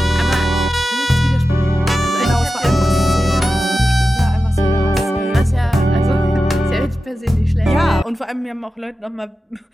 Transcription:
Already playing: E1 G3 D4 F#4 B4
0.32 cajon slap
0.71 B4, cajon slap
1.09 E1, cajon bass, cajon slap
1.48 G3 D4 F#4, cajon slap
1.87 A4 B4 D5, cajon slap
2.25 E1 F#5, cajon bass
2.64 E1 F#3 G3 D4 E5, cajon bass
3.41 G5, cajon slap
3.79 B1, cajon slap
4.19 E1, cajon bass
4.57 G3 D4 G4, cajon slap
4.97 cajon slap
5.16 muted fingered electric bass stroke
5.35 E1, cajon bass
5.73 E1 G3 D4 F#4, cajon bass
6.12 cajon slap
6.51 cajon slap
6.89 cajon slap
7.27 E1, cajon bass, cajon slap
7.66 G3 D4 E4 D5, cajon slap
7.86 E5

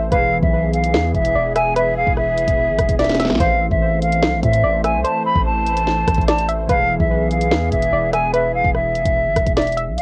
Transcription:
Already playing: A3 E5
0.09 E1 E3 G#3 B3 G#4 B4 F5, kick, closed hi-hat
0.13 G#4 B4
0.42 B1 E5, kick
0.73 F5, closed hi-hat
0.84 closed hi-hat
0.94 E2, snare
1.14 E1 E5, kick, closed hi-hat
1.25 closed hi-hat
1.35 E1 D5
1.55 E5 G#5, cross-stick, closed hi-hat
1.76 B4 E5, closed hi-hat
1.97 F5
2.07 E1, kick
2.17 E5, cross-stick
2.38 F1, closed hi-hat
2.48 E1, kick, closed hi-hat
2.69 G#1
2.79 E1, kick, cross-stick, closed hi-hat
2.89 E1, kick, closed hi-hat
2.99 D5 E5, snare, closed hi-hat
3.04 snare, closed hi-hat
3.10 snare, closed hi-hat
3.15 snare, closed hi-hat
3.20 E5, snare, closed hi-hat
3.25 snare
3.30 B1, snare
3.35 E3 A3, snare
3.40 A1 E3 A3 C4 A4 C5 F5, kick, closed hi-hat
3.71 A1 E5, kick
4.02 F5, closed hi-hat
4.12 closed hi-hat
4.23 C2, snare
4.33 A1
4.43 A2 E5, kick, closed hi-hat
4.53 closed hi-hat
4.64 A1 D5
4.84 E5 G#5, cross-stick, closed hi-hat
4.95 C2
5.04 C5 A5, closed hi-hat
5.25 B5
5.36 A1, kick
5.46 A5
5.66 closed hi-hat
5.77 closed hi-hat
5.87 snare
6.08 A1, kick, cross-stick, closed hi-hat
6.14 A1, kick, closed hi-hat
6.21 closed hi-hat
6.28 D5 A5, snare, closed hi-hat
6.38 closed hi-hat
6.48 E5, closed hi-hat
6.66 E1 E3 G#3 B3 G#4 B4 F5, kick, closed hi-hat
6.70 G#4 B4
7.00 B1 E5, kick
7.31 F5, closed hi-hat
7.41 closed hi-hat
7.51 E2, snare
7.72 E1 E5, kick, closed hi-hat
7.82 closed hi-hat
7.92 E1 D5
8.13 E5 G#5, cross-stick, closed hi-hat
8.33 B4 E5, closed hi-hat
8.54 F5
8.64 E1, kick
8.75 E5, cross-stick
8.95 F1, closed hi-hat
9.05 E1, kick, closed hi-hat
9.26 G#1
9.36 E1, kick, cross-stick, closed hi-hat
9.47 E1, kick, closed hi-hat
9.57 D5 E5, snare, closed hi-hat
9.62 closed hi-hat
9.67 closed hi-hat
9.72 closed hi-hat
9.77 E5, closed hi-hat
9.88 B1
9.97 F5, closed hi-hat

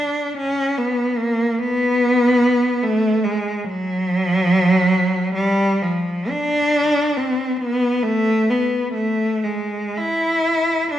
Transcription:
Already playing: D4
0.38 C#4
0.78 B3
1.18 A#3
1.59 B3
2.83 A3
3.24 G#3
3.65 F#3
5.35 G3
5.82 F3
6.30 D4
7.17 C4
7.61 B3
8.03 A3
8.50 B3
8.94 A3
9.44 G#3
9.97 E4
10.92 D4

